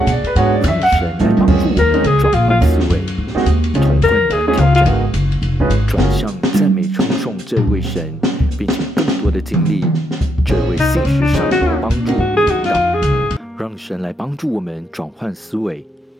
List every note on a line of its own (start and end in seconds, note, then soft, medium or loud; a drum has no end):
0.06 0.23 B2 medium
0.06 kick soft
0.06 hi-hat pedal medium
0.06 ride medium
0.12 0.26 D5 medium
0.24 0.36 B4 medium
0.24 muted upright bass stroke soft
0.24 ride soft
0.35 0.63 G#2 medium
0.35 0.51 G#3 medium
0.35 0.51 B3 medium
0.35 0.51 D4 medium
0.35 0.51 F#4 medium
0.35 0.53 C#5 medium
0.35 kick soft
0.35 ride medium
0.54 0.64 D5 medium
0.63 0.91 F#2 medium
0.63 kick soft
0.63 hi-hat pedal medium
0.63 ride medium
0.68 0.82 E5 medium
0.81 0.92 F#5 loud
0.81 ride soft
0.92 1.19 F2 medium
0.92 1.20 F5 medium
0.92 kick soft
0.92 ride medium
1.19 1.36 A2 medium
1.19 1.48 A3 medium
1.19 1.46 C4 medium
1.19 1.48 D#4 medium
1.19 1.46 F4 medium
1.19 hi-hat pedal medium
1.19 high tom soft
1.37 muted upright bass stroke soft
1.37 high tom medium
1.47 1.75 F2 medium
1.47 1.63 G#3 medium
1.47 1.63 A#3 medium
1.47 1.63 C4 medium
1.47 1.63 C#4 medium
1.47 1.63 F4 medium
1.47 kick medium
1.47 crash medium
1.76 2.03 D#2 medium
1.76 2.08 A#4 medium
1.76 kick soft
1.76 hi-hat pedal soft
1.76 ride medium
1.94 2.03 G#3 medium
1.94 2.03 A#3 medium
1.94 2.03 C4 medium
1.94 2.04 C#4 medium
1.94 2.03 D#4 medium
1.94 ride soft
2.04 2.31 C#2 medium
2.04 2.23 G#4 medium
2.04 kick soft
2.04 ride medium
2.24 2.36 G#4 medium
2.32 2.60 A#1 medium
2.32 2.49 F4 medium
2.32 kick soft
2.32 hi-hat pedal medium
2.32 ride medium
2.50 2.60 F4 medium
2.61 2.88 D#2 medium
2.61 2.76 F#3 medium
2.61 2.76 A#3 medium
2.61 2.76 C#4 medium
2.61 2.77 D#4 medium
2.61 2.77 F4 medium
2.61 kick soft
2.61 ride medium
2.80 snare medium
2.90 3.17 F#2 medium
2.90 kick soft
2.90 hi-hat pedal soft
2.90 ride medium
3.08 ride medium
3.18 3.34 G#2 medium
3.18 kick soft
3.27 snare soft
3.35 3.45 G#3 medium
3.35 3.44 A#3 medium
3.35 3.44 C4 medium
3.35 3.44 D#4 medium
3.35 3.45 F#4 medium
3.35 muted upright bass stroke soft
3.35 snare soft
3.45 3.73 D#2 medium
3.45 kick soft
3.45 hi-hat pedal medium
3.45 ride medium
3.64 ride soft
3.74 4.01 C#2 medium
3.74 3.90 G#3 medium
3.74 3.90 C4 medium
3.74 3.90 C#4 medium
3.74 3.90 D#4 medium
3.74 3.90 F4 medium
3.74 kick soft
3.74 ride medium
4.02 4.29 F2 medium
4.02 4.34 A#4 loud
4.02 kick soft
4.02 hi-hat pedal medium
4.02 ride medium
4.30 4.57 D#2 medium
4.30 4.47 G#4 medium
4.30 kick soft
4.30 ride medium
4.47 4.57 G#3 medium
4.47 4.57 C4 medium
4.47 4.57 C#4 medium
4.47 4.57 D#4 medium
4.47 4.57 F4 medium
4.47 4.61 G#4 medium
4.57 4.85 C#2 medium
4.57 4.75 F4 medium
4.57 kick soft
4.57 hi-hat pedal soft
4.57 ride medium
4.75 4.82 F4 medium
4.75 ride medium
4.86 5.13 G#1 medium
4.86 5.01 G#3 medium
4.86 5.01 B3 medium
4.86 5.02 D#4 medium
4.86 5.02 F#4 medium
4.86 5.02 A#4 medium
4.86 ride medium
5.14 5.41 F#1 medium
5.14 kick soft
5.14 hi-hat pedal medium
5.14 ride medium
5.32 ride soft
5.42 5.69 F1 medium
5.42 kick soft
5.42 ride medium
5.60 5.70 G#3 medium
5.60 5.69 C#4 medium
5.60 5.70 D#4 medium
5.60 5.70 F4 medium
5.60 5.70 B4 medium
5.60 kick medium
5.70 5.97 G#1 medium
5.70 hi-hat pedal soft
5.70 ride medium
5.88 ride soft
5.97 6.15 F#1 medium
5.97 6.14 G#3 medium
5.97 6.14 C#4 medium
5.97 6.14 F4 medium
5.97 6.14 F#4 medium
5.97 6.14 A#4 medium
5.97 snare loud
6.27 hi-hat pedal medium
6.43 snare loud
6.54 high tom loud
6.82 hi-hat pedal medium
6.99 snare loud
7.10 snare loud
7.39 hi-hat pedal medium
7.57 floor tom medium
7.67 kick medium
7.85 snare soft
7.95 hi-hat pedal medium
8.23 snare loud
8.40 kick medium
8.51 hi-hat pedal medium
8.68 snare medium
8.79 snare medium
8.97 snare loud
9.08 snare medium
9.08 hi-hat pedal soft
9.25 kick medium
9.54 mid tom loud
9.65 hi-hat pedal medium
9.65 mid tom soft
9.82 mid tom medium
9.94 snare soft
10.11 snare soft
10.21 kick medium
10.21 hi-hat pedal medium
10.38 kick medium
10.48 10.76 A#1 medium
10.48 10.65 C#4 medium
10.48 10.65 F4 soft
10.48 10.65 G#4 medium
10.48 10.65 C5 medium
10.48 kick medium
10.48 crash medium
10.77 11.04 C2 medium
10.77 10.95 D#4 medium
10.77 kick soft
10.77 hi-hat pedal soft
10.77 ride medium
10.96 11.08 C4 medium
11.05 11.32 C#2 medium
11.05 11.21 C#4 medium
11.05 kick soft
11.05 ride soft
11.22 11.36 D4 medium
11.33 11.60 F2 medium
11.33 11.49 C#4 medium
11.33 11.51 D#4 medium
11.33 11.49 F4 medium
11.33 11.49 G#4 medium
11.33 11.50 C5 medium
11.33 kick soft
11.33 hi-hat pedal medium
11.33 ride medium
11.51 11.78 F#4 medium
11.51 snare medium
11.51 ride medium
11.61 11.88 D#2 medium
11.61 11.77 C#4 medium
11.61 11.77 F4 medium
11.61 11.77 F#4 medium
11.61 11.77 A#4 medium
11.90 12.17 A#2 medium
11.90 kick soft
11.90 hi-hat pedal medium
11.90 ride medium
12.07 12.17 C4 medium
12.07 12.17 D#4 medium
12.07 12.17 F#4 medium
12.07 12.17 A#4 medium
12.07 ride medium
12.18 12.45 G#2 medium
12.18 12.35 F#4 medium
12.18 kick soft
12.37 12.52 G#4 loud
12.46 12.74 F#2 medium
12.46 kick soft
12.46 hi-hat pedal soft
12.46 ride medium
12.51 12.65 F#4 medium
12.64 12.96 F4 medium
12.64 snare soft
12.64 ride soft
12.74 13.01 F2 medium
12.74 kick soft
12.74 ride medium
12.94 13.32 G#4 medium
13.02 13.11 C#2 medium
13.02 kick soft
13.02 hi-hat pedal medium
13.02 ride medium
13.11 13.21 C2 soft
13.21 13.30 G#1 medium
13.31 13.37 C2 medium
13.31 kick soft
13.31 ride medium